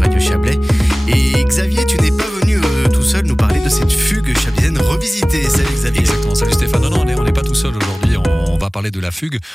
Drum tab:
CC |------------------------------------------------------------------------------------------------|------------------------------------------------------------------------------------------------|x-----------------------------------------------------------------------------------------------|------------------------------------------------------------------------------------------------|
HH |x-----------x-----------x-----------x-----------x-----------x---x---x---x-----------x-----------|x-----------o-----------x---x---x---x-----------x-----------x--x--x--x--------------x-----x-----|x-----------x-----------x--x--x--x--x-----------x-----------x-----------x-----------x-----------|x-----------x-----------x--x--x--x--x-----------x-----------x---x---x---x-----------o-----------|
CP |------------------------------------------------x-----------------------------------------------|------------------------x-----------------------x-----------------------------------------------|------------------------------------------------x-----------------------------------------------|------------------------x-----------------------x-----------------------------------------------|
SD |------------------------------------------------o-----------------------------------------------|------------------------o-----------------------o-----------------------------------------------|------------------------------------------------o-----------------------------------------------|------------------o-----o-----------------------o-----------------------------------------------|
BD |o-----------------------------------o-----o-----------------o-----------o-----------------------|------------o-----------------------o-----------------------o-----------------------------o-----|o-----------------o-----------------------------------------o-----------o-----------------------|o-----------------o-----------------------o-----------------------------o-----------o-----------|

CC |------------------------------------------------------------------------------------------------|
HH |x-----------x-----------x--x--x--x--x-----------x-----------x-----------x-----------x-----------|
CP |------------------------------------------------x-----------------------------------------------|
SD |------------------------------------------------o-----------------------------------------------|
BD |o-----------------o-----------------------------------------o-----------o-----------------------|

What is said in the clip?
Radio Chablais. Et Xavier, tu n'es pas venu euh, tout seul nous parler de cette fugue chablaisienne revisitée. Salut Xavier. Exactement. Salut Stéphane. Non, non, on n'est on pas tout seul aujourd'hui. On va parler de la fugue.